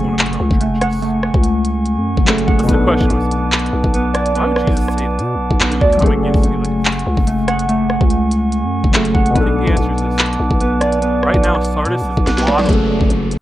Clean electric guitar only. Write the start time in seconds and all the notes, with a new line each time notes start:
Already playing: A3
0.61 A3
0.81 F#5
1.02 A3
2.27 A3
2.47 F#5
2.69 B3
3.94 B3
4.14 D5
4.35 B3
5.60 B3
5.81 D5
6.02 A3
7.27 A3
7.48 F#5
7.69 A3
8.94 A3
9.14 F#5
9.35 B3
10.61 B3
10.81 D5
11.02 B3
12.27 B3
12.48 D5
12.69 A3